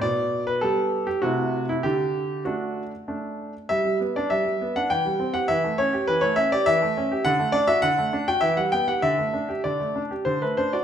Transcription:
<<
  \new Staff \with { instrumentName = "Grand piano" } { \time 3/4 \key g \major \tempo 4 = 100 d''8. b'16 a'8. g'16 fis'8. e'16 | g'4 fis'4 r4 | e''8. d''16 e''8. fis''16 g''8. fis''16 | e''8 cis''8 b'16 cis''16 e''16 d''16 e''4 |
fis''8 d''16 e''16 fis''8. g''16 e''16 fis''16 g''16 fis''16 | e''4 d''4 c''16 b'16 c''16 d''16 | }
  \new Staff \with { instrumentName = "Grand piano" } { \time 3/4 \key g \major b,4 <g b g'>4 <c a e'>4 | d4 <a d'>4 <a d'>4 | g16 g16 b16 d'16 g16 g16 b16 d'16 e16 g16 c'16 g'16 | e16 a16 cis'16 g'16 e16 a16 cis'16 g'16 e16 a16 cis'16 g'16 |
d16 a16 d'16 fis'16 d16 a16 d'16 fis'16 e16 g16 b16 g'16 | d16 a16 d'16 g'16 d16 a16 d'16 g'16 d16 a16 d'16 fis'16 | }
>>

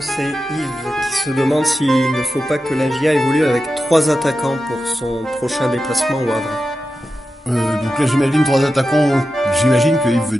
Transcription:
\new Staff \with { instrumentName = "Bandoneon" } { \time 4/4 \key d \phrygian \tempo 4 = 116 <aes' aes''>8 <g' g''>8 <f' f''>8 <aes' aes''>8 <g' g''>8 <a' a''>8 <bes' bes''>8 <c'' c'''>8 | <d'' d'''>8 <g' g''>8 <a' a''>8 <bes' bes''>8 <a' a''>8 <fis' fis''>8 <d' d''>8 <bes bes'>8~ | <bes bes'>4. r8 <c' c''>8 <d' d''>8 <c' c''>8 <ees' ees''>8 | <d' d''>4 r4. <ees' ees''>8 <d' d''>8 <f' f''>8 |
<g' g''>8 <a' a''>8 <g' g''>8 <f' f''>8 <d' d''>4. <c' c''>8 | }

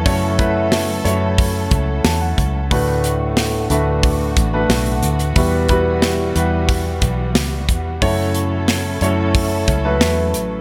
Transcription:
<<
  \new Staff \with { instrumentName = "Grand piano" } { \time 4/4 \key fis \phrygian \tempo 4 = 90 <a e' fis' cis''>16 r16 <a e' fis' b'>8. r16 <a e' fis' cis''>4. a''16 fis''8. | <a d' fis' b'>4 r8 <a d' fis' b'>4 r16 <a d' fis' b'>4 r16 | <g e' fis' b'>16 r16 <g e' fis' b'>8. r16 <g e' fis' b'>4. r4 | <a e' fis' cis''>4 r8 <a e' fis' cis''>4 r16 <a e' fis' b'>4 r16 | }
  \new Staff \with { instrumentName = "Grand piano" } { \clef bass \time 4/4 \key fis \phrygian cis4. r2 r8 | a,4. r2 r8 | b,4. r2 r8 | cis4. r2 r8 | }
  \new Staff \with { instrumentName = "String section" } { \time 4/4 \key fis \phrygian << { <fis cis' a'>1 | <d a fis'>1 | <e g>1 | <fis cis' a'>1 | } \\ { e'1 | b1~ | b1 | e'1 | } >> }
  \new Staff \with { instrumentName = "Fingered electric bass" } { \clef bass \time 4/4 \key fis \phrygian fis,4. fis,4 cis,8 e,8 cis,8 | d,4. d,4 a,,8 b,,8 d,8 | e,4. e,4 b,,8 cis,8 e,8 | fis,4. fis,4 cis,8 e,8 a,,8 | }
  \new DrumStaff \with { instrumentName = "Drums" } \drummode { \time 4/4 <hho hhp bd>8 <hho hhp bd>8 <hho hhp sn>8 <hho hhp>8 <hho hhp bd>8 <hho hhp bd>8 <hho hhp sn>8 <hho hhp bd>8 | <hho hhp bd>8 <hho hhp>8 <hho hhp sn>8 <hho hhp>8 <hho hhp bd>8 <hho hhp bd>8 <hho hhp sn>16 hho16 <hho hhp>16 hhp16 | <hho hhp bd>8 <hho hhp bd>8 <hho hhp sn>8 <hho hhp>8 <hho hhp bd>8 <hho hhp bd>8 <hho hhp sn>8 <hho hhp bd>8 | <hho hhp bd>8 <hho hhp>8 <hho hhp sn>8 <hho hhp>8 <hho hhp bd>8 <hho hhp bd>8 <hho hhp sn>8 <hho hhp>8 | }
>>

